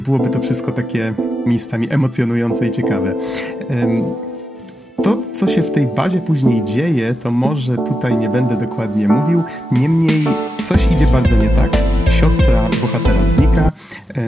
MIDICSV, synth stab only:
0, 0, Header, 1, 2, 480
1, 0, Start_track
1, 0, Tempo, 659341
1, 141, Time_signature, 4, 2, 24, 8
1, 9966, End_track
2, 0, Start_track
2, 0, Title_t, "Synth stab"
2, 0, Program_c, 0, 62
2, 139, Note_on_c, 0, 59, 92
2, 140, Note_on_c, 0, 60, 86
2, 142, Note_on_c, 0, 64, 83
2, 143, Note_on_c, 0, 69, 98
2, 806, Note_off_c, 0, 59, 0
2, 806, Note_off_c, 0, 60, 0
2, 807, Note_off_c, 0, 64, 0
2, 808, Note_off_c, 0, 69, 0
2, 859, Note_on_c, 0, 59, 79
2, 861, Note_on_c, 0, 60, 71
2, 862, Note_on_c, 0, 64, 72
2, 863, Note_on_c, 0, 69, 85
2, 1082, Note_off_c, 0, 59, 0
2, 1083, Note_off_c, 0, 60, 0
2, 1083, Note_off_c, 0, 64, 0
2, 1084, Note_off_c, 0, 69, 0
2, 1820, Note_on_c, 0, 59, 73
2, 1821, Note_on_c, 0, 60, 66
2, 1822, Note_on_c, 0, 64, 68
2, 1824, Note_on_c, 0, 69, 85
2, 1983, Note_off_c, 0, 59, 0
2, 1984, Note_off_c, 0, 60, 0
2, 1984, Note_off_c, 0, 64, 0
2, 1985, Note_off_c, 0, 69, 0
2, 2059, Note_on_c, 0, 59, 92
2, 2061, Note_on_c, 0, 60, 82
2, 2062, Note_on_c, 0, 64, 82
2, 2064, Note_on_c, 0, 69, 105
2, 2726, Note_off_c, 0, 59, 0
2, 2727, Note_off_c, 0, 60, 0
2, 2727, Note_off_c, 0, 64, 0
2, 2728, Note_off_c, 0, 69, 0
2, 2779, Note_on_c, 0, 59, 79
2, 2781, Note_on_c, 0, 60, 72
2, 2782, Note_on_c, 0, 64, 68
2, 2783, Note_on_c, 0, 69, 82
2, 3002, Note_off_c, 0, 59, 0
2, 3003, Note_off_c, 0, 60, 0
2, 3004, Note_off_c, 0, 64, 0
2, 3004, Note_off_c, 0, 69, 0
2, 3627, Note_on_c, 0, 59, 78
2, 3628, Note_on_c, 0, 60, 69
2, 3629, Note_on_c, 0, 64, 69
2, 3631, Note_on_c, 0, 69, 81
2, 3780, Note_off_c, 0, 59, 0
2, 3781, Note_off_c, 0, 60, 0
2, 3782, Note_off_c, 0, 64, 0
2, 3783, Note_off_c, 0, 69, 0
2, 3979, Note_on_c, 0, 57, 92
2, 3981, Note_on_c, 0, 62, 85
2, 3983, Note_on_c, 0, 66, 88
2, 3984, Note_on_c, 0, 69, 98
2, 4646, Note_off_c, 0, 57, 0
2, 4647, Note_off_c, 0, 62, 0
2, 4648, Note_off_c, 0, 66, 0
2, 4648, Note_off_c, 0, 69, 0
2, 4700, Note_on_c, 0, 57, 77
2, 4701, Note_on_c, 0, 62, 67
2, 4703, Note_on_c, 0, 66, 73
2, 4704, Note_on_c, 0, 69, 83
2, 4922, Note_off_c, 0, 57, 0
2, 4923, Note_off_c, 0, 62, 0
2, 4924, Note_off_c, 0, 66, 0
2, 4924, Note_off_c, 0, 69, 0
2, 5659, Note_on_c, 0, 57, 74
2, 5661, Note_on_c, 0, 62, 69
2, 5662, Note_on_c, 0, 66, 70
2, 5664, Note_on_c, 0, 69, 85
2, 5823, Note_off_c, 0, 57, 0
2, 5824, Note_off_c, 0, 62, 0
2, 5825, Note_off_c, 0, 66, 0
2, 5825, Note_off_c, 0, 69, 0
2, 5899, Note_on_c, 0, 57, 89
2, 5901, Note_on_c, 0, 62, 85
2, 5902, Note_on_c, 0, 66, 85
2, 5903, Note_on_c, 0, 69, 97
2, 6566, Note_off_c, 0, 57, 0
2, 6567, Note_off_c, 0, 62, 0
2, 6567, Note_off_c, 0, 66, 0
2, 6568, Note_off_c, 0, 69, 0
2, 6619, Note_on_c, 0, 57, 79
2, 6620, Note_on_c, 0, 62, 71
2, 6622, Note_on_c, 0, 66, 69
2, 6623, Note_on_c, 0, 69, 84
2, 6842, Note_off_c, 0, 57, 0
2, 6842, Note_off_c, 0, 62, 0
2, 6843, Note_off_c, 0, 66, 0
2, 6844, Note_off_c, 0, 69, 0
2, 7466, Note_on_c, 0, 57, 76
2, 7468, Note_on_c, 0, 62, 68
2, 7469, Note_on_c, 0, 66, 67
2, 7471, Note_on_c, 0, 69, 87
2, 7620, Note_off_c, 0, 57, 0
2, 7621, Note_off_c, 0, 62, 0
2, 7622, Note_off_c, 0, 66, 0
2, 7623, Note_off_c, 0, 69, 0
2, 7819, Note_on_c, 0, 59, 98
2, 7820, Note_on_c, 0, 60, 85
2, 7821, Note_on_c, 0, 64, 83
2, 7823, Note_on_c, 0, 69, 106
2, 8486, Note_off_c, 0, 59, 0
2, 8486, Note_off_c, 0, 60, 0
2, 8487, Note_off_c, 0, 64, 0
2, 8488, Note_off_c, 0, 69, 0
2, 8540, Note_on_c, 0, 59, 79
2, 8541, Note_on_c, 0, 60, 71
2, 8543, Note_on_c, 0, 64, 75
2, 8544, Note_on_c, 0, 69, 89
2, 8762, Note_off_c, 0, 59, 0
2, 8763, Note_off_c, 0, 60, 0
2, 8764, Note_off_c, 0, 64, 0
2, 8764, Note_off_c, 0, 69, 0
2, 9498, Note_on_c, 0, 59, 77
2, 9500, Note_on_c, 0, 60, 70
2, 9501, Note_on_c, 0, 64, 70
2, 9503, Note_on_c, 0, 69, 83
2, 9663, Note_off_c, 0, 59, 0
2, 9664, Note_off_c, 0, 60, 0
2, 9664, Note_off_c, 0, 64, 0
2, 9665, Note_off_c, 0, 69, 0
2, 9739, Note_on_c, 0, 59, 94
2, 9741, Note_on_c, 0, 60, 85
2, 9742, Note_on_c, 0, 64, 89
2, 9744, Note_on_c, 0, 69, 104
2, 9966, Note_off_c, 0, 59, 0
2, 9966, Note_off_c, 0, 60, 0
2, 9966, Note_off_c, 0, 64, 0
2, 9966, Note_off_c, 0, 69, 0
2, 9966, End_track
0, 0, End_of_file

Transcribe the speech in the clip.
byłoby to wszystko takie miejscami emocjonujące i ciekawe. Um, to, co się w tej bazie później dzieje, to może tutaj nie będę dokładnie mówił. Niemniej coś idzie bardzo nie tak. Siostra bohatera znika.